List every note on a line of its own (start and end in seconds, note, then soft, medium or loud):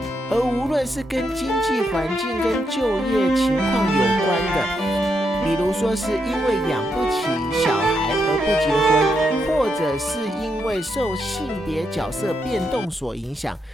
0.00 0.95 C3 soft
0.00 0.97 C4 soft
0.00 0.98 E4 soft
0.00 0.55 C5 medium
1.17 1.25 E4 medium
1.17 1.46 E4 medium
1.17 1.26 E4 medium
1.17 1.51 E5 medium
1.48 1.80 A4 medium
1.48 1.56 A4 medium
1.48 1.81 A4 medium
1.48 1.79 A5 medium
1.78 1.95 G4 medium
1.78 1.96 G4 medium
1.78 1.86 G4 medium
1.78 1.86 G5 medium
1.93 2.10 E4 medium
1.93 2.00 E4 medium
1.93 2.07 E4 medium
1.93 2.00 E5 medium
2.08 2.39 F4 medium
2.08 2.38 F4 medium
2.08 2.17 F5 medium
2.38 2.57 E4 medium
2.38 2.55 E4 medium
2.38 2.44 E4 medium
2.38 2.54 E5 medium
2.53 2.59 C4 medium
2.53 2.67 C4 medium
2.53 2.69 C4 medium
2.53 2.60 C5 soft
2.67 2.75 D4 medium
2.67 3.00 D4 medium
2.67 2.77 D4 medium
2.67 3.01 D5 medium
2.97 3.56 C4 medium
2.97 3.60 C4 medium
2.97 3.57 C4 medium
2.97 3.60 C5 medium
3.57 4.20 G3 medium
3.57 3.87 E4 medium
3.57 3.90 E5 medium
3.57 3.74 G5 medium
3.72 3.90 B5 medium
3.88 4.19 A4 loud
3.88 4.18 A5 loud
3.88 4.04 E6 medium
4.03 4.18 G6 medium
4.18 4.79 F3 medium
4.18 4.49 G4 medium
4.18 4.34 D5 medium
4.18 4.49 G5 medium
4.32 4.49 F5 medium
4.48 4.78 F4 medium
4.48 4.80 F5 medium
4.48 4.65 A5 medium
4.64 4.77 C6 medium
4.78 5.34 G3 medium
4.78 5.71 D4 medium
4.78 4.96 B4 medium
4.78 5.72 D5 medium
4.95 5.11 D5 medium
5.09 5.26 G5 medium
5.24 5.44 B5 medium
5.41 5.49 B3 medium
5.41 5.60 G5 medium
5.58 5.75 D5 soft
5.73 6.03 G3 medium
5.73 5.88 B4 soft
5.87 6.01 D5 medium
6.02 6.67 C4 medium
6.02 6.34 E4 medium
6.02 6.19 C5 medium
6.02 6.11 E5 medium
6.17 6.34 E5 medium
6.32 6.65 A4 medium
6.32 6.50 G5 medium
6.32 6.40 A5 medium
6.48 6.62 C6 medium
6.63 7.24 D3 medium
6.63 6.92 G4 medium
6.63 6.79 C5 medium
6.63 6.93 G5 medium
6.78 6.94 D5 medium
6.93 7.22 F#4 medium
6.93 7.09 F#5 medium
6.93 7.22 F#5 medium
7.07 7.22 A5 medium
7.22 8.39 E3 medium
7.22 7.30 E4 medium
7.22 7.30 E5 medium
7.22 7.37 G5 medium
7.36 7.52 B5 medium
7.51 7.68 B4 loud
7.51 7.67 B5 medium
7.51 7.68 D6 medium
7.66 7.80 G4 medium
7.66 7.82 G5 medium
7.66 7.84 E6 medium
7.80 7.89 A4 loud
7.80 8.09 A5 loud
7.80 7.97 D6 medium
7.96 8.14 B5 medium
8.10 8.41 G4 loud
8.10 8.18 G5 loud
8.10 8.29 G5 medium
8.27 8.42 B5 medium
8.40 9.61 D#3 medium
8.40 8.70 D#4 medium
8.40 8.71 D#5 loud
8.40 8.59 G5 medium
8.57 8.73 A#5 medium
8.70 9.02 A4 loud
8.70 9.03 A5 loud
8.70 8.88 C#6 medium
8.87 9.02 D#6 medium
9.01 9.15 G4 loud
9.01 9.15 G5 medium
9.01 9.17 C#6 medium
9.16 9.30 D#4 medium
9.16 9.34 D#5 medium
9.16 9.33 A#5 medium
9.31 9.39 C4 medium
9.31 9.65 C5 medium
9.31 9.48 G5 medium
9.46 9.61 A#5 medium
9.62 10.19 D3 medium
9.62 10.56 D4 medium
9.62 10.59 D5 medium
9.62 9.79 G5 medium
9.78 9.95 B5 medium
9.93 10.11 D6 soft
10.09 10.26 G6 soft
10.26 10.34 F#3 medium
10.26 10.45 F#5 soft
10.44 10.61 A5 soft
10.59 10.67 A3 medium
10.59 10.77 D6 soft
10.76 10.89 F#6 soft
10.89 11.44 G2 soft
10.89 12.09 B4 medium
10.89 11.21 B5 medium
11.20 11.81 G4 soft
11.20 11.34 G5 medium
11.34 11.41 F#5 medium
11.49 12.05 G2 soft
11.49 11.57 E5 medium
11.81 12.12 G4 soft
11.81 12.11 D5 soft
12.12 12.66 C3 soft
12.12 12.42 E4 soft
12.12 12.75 C5 soft
12.12 12.44 E5 medium
12.42 12.86 E4 soft
12.42 12.75 F#5 medium
12.72 12.86 C3 medium
12.72 12.86 D5 medium
12.72 12.86 G5 medium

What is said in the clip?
而无论是跟经济环境、跟就业情况有关的，比如说是因为养不起小孩而不结婚，或者是因为受性别角色变动所影响，